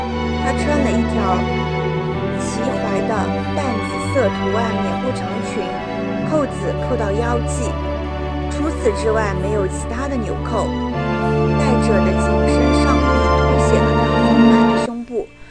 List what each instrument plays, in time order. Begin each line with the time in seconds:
Already playing: double bass section D#2, cello section D#2, harp D#3, violin section A4 B4 G5
0.11 viola section F#3 F#4, violin section A4 B4 F#5
0.62 violin section E5
1.12 viola section F#3 F#4, violin section A4 B4 F#5
1.95 harp E3
2.00 harp G3
2.04 harp D4
2.09 violin section G4 B4, harp B4
2.14 double bass section E1, cello section E2, viola section G3 D4
2.64 violin section E5
3.14 double bass section F#1, cello section F#2, viola section G3 D4, violin section G4 B4 G5
3.67 violin section C#6
4.01 harp G2
4.05 harp G3
4.10 harp E4
4.15 cello section G2, viola section G3 E4, violin section G4, harp B4
4.19 double bass section G1, violin section B4 B5
4.71 violin section G5
5.07 harp A2
5.11 harp G3
5.16 harp C#4
5.20 double bass section A1, harp B4, violin section F#5
5.24 cello section A2, viola section G3 C#4, violin section F#4 B4
5.79 violin section E5
6.21 harp D3
6.25 harp F#3
6.29 harp D4
6.34 harp A4, violin section D5
6.38 double bass section D2, cello section D3, viola section F#3 D4, violin section F#4 A4
7.54 violin section E4
8.12 violin section F#4
8.69 violin section B4
9.25 violin section A4
9.82 violin section F#4
10.38 french horn section B3, cello section B3, violin section A4 B5
10.92 double bass section D2, harp D3, trombone section F3 A3, viola section F3 F4, cello section A3, bassoon A3, french horn section A3, violin section D4 D5 A5, clarinet F4, cor anglais D5, flute section F6
11.19 viola section A3 D4, harp D4, violin section F4 F5
11.45 viola section F3 F4, violin section D4 D5, harp F4
11.71 viola section A3 D4, violin section F4 F5, harp A4
11.97 viola section F3 F4, violin section D4 D5, harp F5
12.22 viola section A3 D4, violin section F4 F5, harp D6
12.48 viola section F3 F4, french horn section D4, cello section D4, violin section D4 D5 D6, harp F5
12.73 viola section A3 D4, violin section F4 F5, harp A4
12.98 harp D3, viola section F3 F4, french horn section C4, cello section C4, violin section D4 D5 C6
13.22 viola section A3 D4, violin section F4 F5
13.47 viola section F3 F4, french horn section A#3, cello section A#3, violin section D4 D5 A#5, harp F4
13.73 viola section A3 D4, violin section F4 F5, harp A4
13.98 viola section F3 F4, violin section D4 D5, harp F5
14.24 viola section A3 D4, violin section F4 F5, harp D6
14.50 viola section F3 F4, violin section D4 D5, harp F5
14.75 viola section A3 D4, violin section F4 F5, harp A4